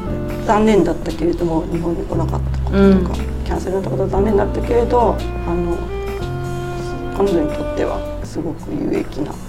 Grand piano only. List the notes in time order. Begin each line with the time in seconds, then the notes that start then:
0.00 F3 G3
0.06 A3 D4
0.12 F4
2.63 G4
2.82 A3 C4 D#4 G4
3.15 A4
3.67 C5
4.13 F3 A#3
4.19 C4 D4
4.24 A4
6.92 C4 D4 F4 A#4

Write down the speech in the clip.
残念だったけれども日本に来なかったこととか、うん。キャンセルになったことは残念だったけれどあの彼女にとってはすごく有益な